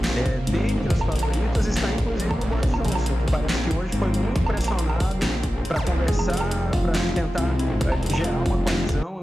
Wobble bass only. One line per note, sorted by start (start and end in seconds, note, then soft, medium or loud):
0.00 0.24 A#1 medium
0.47 0.89 G#1 loud
1.55 1.97 A#1 loud
2.63 2.83 A#1 medium
3.28 3.69 A#1 loud
3.92 4.34 G#1 loud
5.22 5.63 A#1 loud
6.08 6.28 F1 medium
6.73 7.15 F1 loud
7.38 7.79 C2 loud
8.46 8.87 F1 loud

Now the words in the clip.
É, dentre os favoritos está, inclusive, o Boris Johnson, que parece que hoje foi muito pressionado para conversar, para tentar é, gerar uma coalizão.